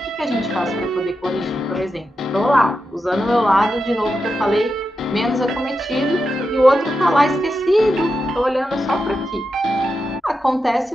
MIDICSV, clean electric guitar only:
0, 0, Header, 1, 2, 480
1, 0, Start_track
1, 0, Tempo, 466200
1, 973, Time_signature, 4, 2, 24, 8
1, 10507, End_track
2, 0, Start_track
2, 0, Title_t, "Clean electric guitar"
2, 0, Program_c, 0, 27
2, 319, Note_on_c, 0, 64, 88
2, 327, Note_on_c, 0, 61, 76
2, 329, Note_on_c, 0, 55, 79
2, 333, Note_on_c, 0, 45, 69
2, 477, Note_off_c, 0, 45, 0
2, 483, Note_off_c, 0, 55, 0
2, 485, Note_off_c, 0, 61, 0
2, 486, Note_off_c, 0, 64, 0
2, 490, Note_on_c, 0, 45, 72
2, 495, Note_on_c, 0, 55, 76
2, 498, Note_on_c, 0, 61, 80
2, 500, Note_on_c, 0, 64, 79
2, 858, Note_off_c, 0, 45, 0
2, 861, Note_off_c, 0, 55, 0
2, 862, Note_off_c, 0, 61, 0
2, 864, Note_off_c, 0, 64, 0
2, 1280, Note_on_c, 0, 66, 98
2, 1289, Note_on_c, 0, 60, 91
2, 1291, Note_on_c, 0, 57, 93
2, 1297, Note_on_c, 0, 50, 75
2, 1437, Note_off_c, 0, 50, 0
2, 1441, Note_off_c, 0, 57, 0
2, 1443, Note_off_c, 0, 60, 0
2, 1448, Note_off_c, 0, 66, 0
2, 1449, Note_on_c, 0, 50, 77
2, 1453, Note_on_c, 0, 57, 76
2, 1455, Note_on_c, 0, 60, 84
2, 1462, Note_on_c, 0, 66, 92
2, 1819, Note_off_c, 0, 50, 0
2, 1821, Note_off_c, 0, 57, 0
2, 1822, Note_off_c, 0, 60, 0
2, 1826, Note_off_c, 0, 66, 0
2, 2248, Note_on_c, 0, 66, 89
2, 2254, Note_on_c, 0, 60, 84
2, 2256, Note_on_c, 0, 57, 84
2, 2260, Note_on_c, 0, 50, 72
2, 2402, Note_off_c, 0, 50, 0
2, 2410, Note_off_c, 0, 57, 0
2, 2410, Note_off_c, 0, 60, 0
2, 2413, Note_off_c, 0, 66, 0
2, 2415, Note_on_c, 0, 50, 73
2, 2422, Note_on_c, 0, 57, 76
2, 2423, Note_on_c, 0, 60, 78
2, 2427, Note_on_c, 0, 66, 77
2, 2782, Note_off_c, 0, 50, 0
2, 2786, Note_off_c, 0, 57, 0
2, 2786, Note_off_c, 0, 60, 0
2, 2789, Note_off_c, 0, 66, 0
2, 3212, Note_on_c, 0, 64, 90
2, 3218, Note_on_c, 0, 55, 90
2, 3218, Note_on_c, 0, 61, 89
2, 3223, Note_on_c, 0, 45, 80
2, 3363, Note_off_c, 0, 45, 0
2, 3366, Note_off_c, 0, 55, 0
2, 3370, Note_off_c, 0, 64, 0
2, 3371, Note_off_c, 0, 61, 0
2, 3375, Note_on_c, 0, 45, 78
2, 3379, Note_on_c, 0, 55, 77
2, 3382, Note_on_c, 0, 64, 82
2, 3383, Note_on_c, 0, 61, 77
2, 3743, Note_off_c, 0, 45, 0
2, 3745, Note_off_c, 0, 55, 0
2, 3746, Note_off_c, 0, 64, 0
2, 3747, Note_off_c, 0, 61, 0
2, 4173, Note_on_c, 0, 64, 95
2, 4175, Note_on_c, 0, 61, 80
2, 4184, Note_on_c, 0, 55, 77
2, 4189, Note_on_c, 0, 45, 72
2, 4324, Note_off_c, 0, 45, 0
2, 4327, Note_off_c, 0, 55, 0
2, 4330, Note_off_c, 0, 61, 0
2, 4336, Note_off_c, 0, 64, 0
2, 4336, Note_on_c, 0, 45, 70
2, 4339, Note_on_c, 0, 55, 66
2, 4342, Note_on_c, 0, 61, 78
2, 4347, Note_on_c, 0, 64, 74
2, 4703, Note_off_c, 0, 45, 0
2, 4705, Note_off_c, 0, 55, 0
2, 4706, Note_off_c, 0, 61, 0
2, 4709, Note_off_c, 0, 64, 0
2, 5130, Note_on_c, 0, 66, 95
2, 5138, Note_on_c, 0, 60, 91
2, 5140, Note_on_c, 0, 57, 78
2, 5146, Note_on_c, 0, 50, 75
2, 5285, Note_off_c, 0, 50, 0
2, 5288, Note_off_c, 0, 57, 0
2, 5290, Note_off_c, 0, 60, 0
2, 5294, Note_off_c, 0, 66, 0
2, 5297, Note_on_c, 0, 50, 80
2, 5300, Note_on_c, 0, 57, 76
2, 5302, Note_on_c, 0, 60, 80
2, 5306, Note_on_c, 0, 66, 81
2, 5663, Note_off_c, 0, 50, 0
2, 5665, Note_off_c, 0, 57, 0
2, 5666, Note_off_c, 0, 60, 0
2, 5668, Note_off_c, 0, 66, 0
2, 6090, Note_on_c, 0, 66, 91
2, 6100, Note_on_c, 0, 60, 88
2, 6104, Note_on_c, 0, 50, 73
2, 6106, Note_on_c, 0, 57, 76
2, 6241, Note_off_c, 0, 50, 0
2, 6242, Note_off_c, 0, 57, 0
2, 6249, Note_off_c, 0, 60, 0
2, 6249, Note_off_c, 0, 66, 0
2, 6253, Note_on_c, 0, 50, 71
2, 6255, Note_on_c, 0, 57, 74
2, 6262, Note_on_c, 0, 60, 74
2, 6262, Note_on_c, 0, 66, 80
2, 6621, Note_off_c, 0, 50, 0
2, 6621, Note_off_c, 0, 57, 0
2, 6625, Note_off_c, 0, 60, 0
2, 6625, Note_off_c, 0, 66, 0
2, 7056, Note_on_c, 0, 66, 100
2, 7058, Note_on_c, 0, 60, 93
2, 7062, Note_on_c, 0, 57, 89
2, 7065, Note_on_c, 0, 50, 80
2, 7201, Note_off_c, 0, 50, 0
2, 7206, Note_off_c, 0, 57, 0
2, 7209, Note_off_c, 0, 60, 0
2, 7211, Note_off_c, 0, 66, 0
2, 7213, Note_on_c, 0, 50, 76
2, 7218, Note_on_c, 0, 57, 79
2, 7222, Note_on_c, 0, 60, 79
2, 7223, Note_on_c, 0, 66, 79
2, 7580, Note_off_c, 0, 50, 0
2, 7583, Note_off_c, 0, 57, 0
2, 7584, Note_off_c, 0, 60, 0
2, 7585, Note_off_c, 0, 66, 0
2, 8015, Note_on_c, 0, 66, 99
2, 8019, Note_on_c, 0, 60, 97
2, 8022, Note_on_c, 0, 57, 87
2, 8025, Note_on_c, 0, 50, 73
2, 8160, Note_off_c, 0, 50, 0
2, 8162, Note_off_c, 0, 57, 0
2, 8168, Note_off_c, 0, 60, 0
2, 8172, Note_off_c, 0, 66, 0
2, 8172, Note_on_c, 0, 50, 72
2, 8175, Note_on_c, 0, 57, 76
2, 8181, Note_on_c, 0, 60, 82
2, 8184, Note_on_c, 0, 66, 85
2, 8539, Note_off_c, 0, 50, 0
2, 8540, Note_off_c, 0, 57, 0
2, 8543, Note_off_c, 0, 60, 0
2, 8545, Note_off_c, 0, 66, 0
2, 8968, Note_on_c, 0, 64, 107
2, 8970, Note_on_c, 0, 55, 85
2, 8971, Note_on_c, 0, 61, 100
2, 8980, Note_on_c, 0, 45, 86
2, 9122, Note_off_c, 0, 45, 0
2, 9127, Note_off_c, 0, 55, 0
2, 9131, Note_off_c, 0, 64, 0
2, 9132, Note_off_c, 0, 61, 0
2, 9134, Note_on_c, 0, 45, 80
2, 9139, Note_on_c, 0, 55, 74
2, 9142, Note_on_c, 0, 61, 80
2, 9144, Note_on_c, 0, 64, 92
2, 9500, Note_off_c, 0, 45, 0
2, 9502, Note_off_c, 0, 55, 0
2, 9504, Note_off_c, 0, 61, 0
2, 9504, Note_off_c, 0, 64, 0
2, 9926, Note_on_c, 0, 64, 101
2, 9929, Note_on_c, 0, 61, 84
2, 9933, Note_on_c, 0, 55, 82
2, 9938, Note_on_c, 0, 45, 82
2, 10076, Note_off_c, 0, 45, 0
2, 10080, Note_off_c, 0, 55, 0
2, 10083, Note_off_c, 0, 61, 0
2, 10088, Note_on_c, 0, 45, 72
2, 10090, Note_off_c, 0, 64, 0
2, 10093, Note_on_c, 0, 55, 79
2, 10096, Note_on_c, 0, 61, 83
2, 10101, Note_on_c, 0, 64, 81
2, 10457, Note_off_c, 0, 45, 0
2, 10459, Note_off_c, 0, 55, 0
2, 10460, Note_off_c, 0, 61, 0
2, 10463, Note_off_c, 0, 64, 0
2, 10507, End_track
0, 0, End_of_file